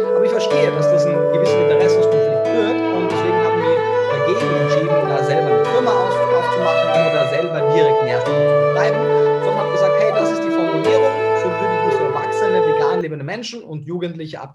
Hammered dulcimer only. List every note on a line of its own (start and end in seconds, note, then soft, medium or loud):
0.00 2.40 G4 medium
0.00 1.45 A4 medium
0.00 1.13 B4 medium
0.00 0.50 D5 medium
0.51 1.07 D5 medium
1.08 3.54 D5 medium
1.14 3.61 B4 medium
1.46 1.53 A4 medium
1.53 1.59 A4 soft
1.60 1.66 A4 soft
1.67 1.73 A4 soft
1.73 1.82 A4 soft
1.82 1.89 A4 soft
1.89 1.98 A4 soft
1.98 2.03 A4 soft
2.04 2.12 A4 soft
2.13 2.20 A4 soft
2.20 2.28 A4 soft
2.28 2.36 A4 soft
2.36 2.42 A4 soft
2.42 2.50 A4 soft
2.51 2.58 A4 soft
2.58 3.10 A4 soft
2.95 5.04 G4 medium
3.11 3.78 A4 medium
3.62 5.65 B4 medium
3.78 5.51 A4 medium
4.42 4.49 D5 medium
4.49 4.57 D5 medium
4.57 4.64 D5 medium
4.64 4.70 D5 soft
4.71 4.79 D5 medium
4.79 4.86 D5 medium
4.86 4.92 D5 medium
4.93 6.47 D5 medium
5.05 8.19 G4 medium
5.51 7.61 A4 medium
5.65 5.74 B4 medium
5.74 5.80 B4 medium
5.81 5.87 B4 medium
5.88 5.95 B4 medium
5.95 6.04 B4 medium
6.04 6.10 B4 medium
6.10 6.17 B4 medium
6.18 6.31 B4 medium
6.31 9.04 B4 medium
6.47 8.25 D5 medium
6.64 6.95 E5 medium
6.95 9.25 E5 medium
7.61 8.94 A4 medium
8.26 9.59 D5 medium
8.94 10.86 A4 medium
9.43 11.35 B4 medium
9.59 12.05 D5 medium
10.13 12.43 E5 medium
10.23 13.01 E4 medium
10.86 11.50 A4 medium
11.35 12.08 B4 medium
11.51 12.13 A4 medium
12.08 13.01 B4 soft
12.14 13.01 A4 medium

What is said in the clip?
Aber ich verstehe, dass das einen gewissen Interessenskonflikt birgt und deswegen haben wir dagegen entschieden, da selber eine Firma aufzumachen oder selber direkt Nährstoffe zu vertreiben, sondern habe gesagt, hey, das ist die Formulierung, so würde die für erwachsene, vegan lebende Menschen und Jugendliche ab